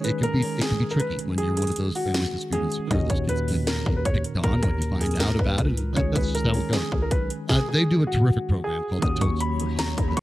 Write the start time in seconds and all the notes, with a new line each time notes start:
Already playing: D#3 G#3 C#4 G#4
0.04 B4, closed hi-hat
0.23 A#4, closed hi-hat
0.42 open hi-hat
0.61 G#4, snare, closed hi-hat
0.91 A#4
1.00 B4, closed hi-hat
1.19 closed hi-hat
1.38 G#4, closed hi-hat
1.57 G#4, closed hi-hat
1.62 closed hi-hat
1.67 closed hi-hat
1.72 closed hi-hat
1.76 closed hi-hat
1.95 F#4, open hi-hat
2.14 snare, closed hi-hat
2.51 D#3 G#3 C#4 G#4, closed hi-hat
2.72 closed hi-hat
2.87 D#2 A#2 D#3 D#5, kick, closed hi-hat
2.92 C#4 F#4
3.10 D#2 C#5, kick, closed hi-hat
3.29 B4, closed hi-hat
3.48 open hi-hat
3.67 A#4, snare, closed hi-hat
3.86 D#2, kick
3.96 B4
4.05 D#2 C#5, kick, closed hi-hat
4.24 closed hi-hat
4.44 D#2 A#4, kick, closed hi-hat
4.63 D#2 A#4, kick, closed hi-hat
4.82 closed hi-hat
5.01 G#4, closed hi-hat, open hi-hat
5.06 closed hi-hat
5.11 closed hi-hat
5.16 closed hi-hat
5.20 A#4, snare, closed hi-hat
5.39 D#2 B4, kick
5.58 C#2, kick, closed hi-hat
5.77 closed hi-hat
5.93 C#2 D#3 G#3 C#5, kick, closed hi-hat
5.98 C#4 G#4
6.16 C#2 B4, kick, closed hi-hat
6.35 A#4, closed hi-hat
6.54 open hi-hat
6.73 G#4, snare, closed hi-hat
6.92 C#2, kick
7.02 A#4
7.11 B1 B4, kick, closed hi-hat
7.30 closed hi-hat
7.49 G#4, kick, snare
7.69 G#4
8.07 F#4
8.64 G#4
8.99 D#2 D#3 F#3 A#3 D#4 C#5 D#6, kick, closed hi-hat
9.03 C#4 F#4
9.21 D#2 C#6, kick, closed hi-hat
9.40 B5, closed hi-hat
9.60 closed hi-hat
9.79 A#5, snare, closed hi-hat
9.98 D#2, kick, closed hi-hat
10.08 B5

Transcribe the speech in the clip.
it can be it can be tricky when you're one of those families that's food insecure. Those kids tend to be picked on when you find out about it, and that that's just how it goes. Uh, they do a terrific program called the Totes for Hope that